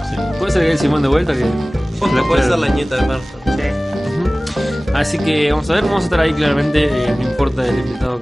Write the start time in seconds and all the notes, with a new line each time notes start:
Already playing: G1
0.02 G5, bombo rim
0.16 A#3 D4 A4 F5, bombo rim, high conga, short guiro
0.31 D5, short guiro
0.48 D2 D5, bombo low, cowbell, low conga, long guiro
0.79 D2 A#3 D4 G4, bombo rim, high conga, low conga, low timbale, short guiro
0.95 short guiro
1.11 D2, bombo low, cowbell, long guiro
1.27 bombo rim
1.42 A3 D4 F#4, bombo rim, high conga, short guiro
1.58 short guiro
1.74 A1, bombo low, cowbell, low conga, long guiro
2.05 A1 A3 D4 F#4 C6, bombo rim, high conga, low timbale, short guiro
2.21 short guiro
2.37 C2 G3 C4 D#4 G5, bombo low, high conga, high timbale, long guiro
2.67 C2 G3 C4 D#4 G5, bombo low, high conga, high timbale
2.98 C2 G3 C4 D#4 G5, bombo low, high conga, high timbale
3.46 C2 G3 C4 D#4 G5, bombo low, high conga, high timbale, long guiro
3.61 G2 D5, bombo low, cowbell, long guiro
3.93 A#3 D4 G4, bombo rim, high conga, short guiro
4.10 G4, short guiro
4.24 D2 A4, bombo low, cowbell, low conga, long guiro
4.40 A#4
4.56 D2 A#3 D4 G4 C5, bombo rim, high conga, short guiro
4.71 A#4, short guiro
4.86 G2 D5, bombo low, cowbell, low conga, long guiro
5.19 A#3 D4 G4, bombo rim, high conga, short guiro
5.35 short guiro
5.50 D2, bombo low, cowbell, low conga, long guiro
5.66 high conga
5.81 A1 A#3 D4 G4, bombo rim, high conga, low timbale, short guiro
5.98 short guiro
6.12 D2 A4, bombo low, cowbell, long guiro
6.29 bombo rim
6.45 A3 D4 F#4, bombo rim, high conga, short guiro
6.58 D5, short guiro
6.75 A1 D5, bombo low, cowbell, low conga, long guiro
6.90 D#5, high conga
7.07 A1 A3 D4 F#4 D5, bombo rim, high conga, low timbale, short guiro
7.23 C5, short guiro
7.38 C2, bombo low, cowbell, long guiro
7.69 C4 D#4 G4, bombo rim, high conga, short guiro
7.86 short guiro
8.00 G2, bombo low, cowbell, low conga, long guiro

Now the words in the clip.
sí. Puede ser que él Simón de vuelta que. Posta, puede ser la nieta de Marston. Sí. Así que vamos a ver, vamos a estar ahí claramente, eh, no importa el invitado